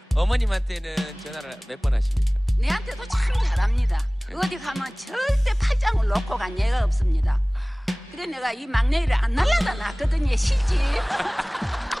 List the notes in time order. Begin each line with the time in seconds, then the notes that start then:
0.11 kick, closed hi-hat
0.33 kick, closed hi-hat
0.40 closed hi-hat
0.47 closed hi-hat
0.54 closed hi-hat
0.76 closed hi-hat
0.97 snare, closed hi-hat
1.09 closed hi-hat
1.19 closed hi-hat
1.26 closed hi-hat
1.33 closed hi-hat
1.41 closed hi-hat
1.52 closed hi-hat
1.62 closed hi-hat
1.84 kick, closed hi-hat
2.05 closed hi-hat
2.11 closed hi-hat
2.17 kick, closed hi-hat
2.22 closed hi-hat
2.27 closed hi-hat
2.48 kick, closed hi-hat
2.70 snare, closed hi-hat
2.91 closed hi-hat
3.13 kick, closed hi-hat
3.35 kick, closed hi-hat
3.56 kick, closed hi-hat
3.78 kick, closed hi-hat
3.89 closed hi-hat
3.99 closed hi-hat
4.21 closed hi-hat
4.43 snare, closed hi-hat
4.64 closed hi-hat
4.76 snare, closed hi-hat
4.86 closed hi-hat
4.97 closed hi-hat
5.07 closed hi-hat
5.29 kick, crash
5.62 kick
5.94 kick
6.15 snare
6.59 kick
6.80 kick
7.02 kick
7.23 kick
7.88 snare
8.74 kick
9.07 kick
9.39 kick
9.61 snare
10.04 kick
10.25 kick
10.47 kick
10.69 kick